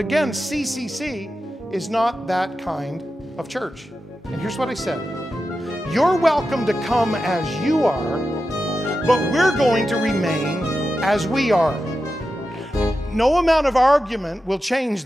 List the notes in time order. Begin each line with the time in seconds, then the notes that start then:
0.00 G2 G3 E4, concert bass drum
0.18 G4 A#4 C#5 E5
0.35 C#4 G4 A#4 C#5 E5, snare
0.53 G2 C4, concert bass drum
0.71 G4 A#4 C#5 E5
0.88 A#3 G4 A#4 C#5 E5, snare
1.06 G#2 D#4, concert bass drum
1.25 F4 G#4 C#5 G#5
1.41 C#4 F4 G#4 C#5 G#5, snare
1.59 G#2 A#3, concert bass drum
1.76 G#3 F#4 G#4 C5 G#5
1.95 C4 F#4 G#4 C5 G#5, snare
2.13 C#2 C#4 F4, concert bass drum
2.31 F4 G#4 C#5 G#5
2.48 F4 G#4 C#5 G#5, snare
2.66 G#1, concert bass drum
2.84 F4 G#4 C#5 G#5
3.01 F4 G#4 C#5 G#5, snare
3.19 C#2, concert bass drum, snare
3.37 F4 G#4 C#5 G#5
3.55 F4 G#4 C#5 G#5
3.72 G#1, concert bass drum, snare
3.90 F4 G#4 C#5 G#5
4.08 F4 G#4 C#5 G#5
4.24 C2 E3 C4 G4 A#4 A#5, concert bass drum, snare, crash
4.43 C4 E4 G4
4.60 C4 E4 G4 C5 C6, snare
4.77 G1 E4 E5 E6, concert bass drum, snare
4.95 C4 E4 G4
5.13 C4 E4 G4 E5 E6
5.31 F2 F3 G#3 F4 C5 C6, concert bass drum, snare
5.49 C4 F4 G#4 F5 F6
5.66 C4 F4 G#4 D#5 D#6, snare
5.83 C2 G#4 C#5 C#6, concert bass drum, snare
6.01 C4 F4 G#4 C5 C6
6.19 C4 F4 G#4 A#4 A#5, snare
6.36 C#2 F4 G#4 G#5, concert bass drum, snare, crash
6.55 C#4 F4 G#4
6.72 C#4 F4 G#4, snare
6.90 G#1 D#4, concert bass drum, snare
7.08 C#4 F4 G#4
7.25 C#4 F4 G#4
7.42 G#1 D#3 C4 D#4, concert bass drum, snare
7.60 C4 C#4 D#4 G#4
7.78 C4 D#4 G#4, snare
7.95 D#2 F4, concert bass drum, snare
8.14 C4 D#4 G#4
8.31 C4 D#4 G#4, snare
8.48 G#1 F#3 D#4 D#5 D#6, concert bass drum, snare, crash
8.66 C4 F#4 G#4
8.84 C4 F#4 G#4 F5 F6, snare
9.02 D#2 G#5 G#6, concert bass drum, snare
9.20 C4 F#4 G#4
9.37 C4 F#4 G#4 G#5 G#6
9.54 C#2 G#3 C#4 F5 F6, concert bass drum, snare
9.72 C#4 F4 G#4 A#5 A#6
9.90 C#4 F4 G#4 G#5 G#6, snare
10.08 G#1 F5 F6, concert bass drum, snare
10.25 C#4 F4 G#4 C#5 C#6
10.44 C#4 F4 G#4 F5 F6, snare
10.61 D#2 C4 D#5 D#6, concert bass drum, snare, crash
10.79 C4 G#4
10.96 C4 G#4 F5 F6, snare
11.13 D#2 C4 D#5 D#6, concert bass drum, snare
11.32 C4 G#4 C#5 C#6
11.49 C4 G#4 C5 C6
11.67 D#2 G3 C#4 D#4 D#5 D#6, concert bass drum, snare
11.85 C#4 E4 G4 C#5 C#6
12.02 C#4 E4 G4 C5 C6
12.20 A#1 G4 A#4 A#5, concert bass drum, snare
12.37 C#4 E4 G4
12.56 C#4 E4 G4
12.73 G#2 G#3 C4 D#4 G#4 G#5, concert bass drum, snare, crash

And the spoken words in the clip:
again, CCC is not that kind of church. And here's what I said you're welcome to come as you are, but we're going to remain as we are. No amount of argument will change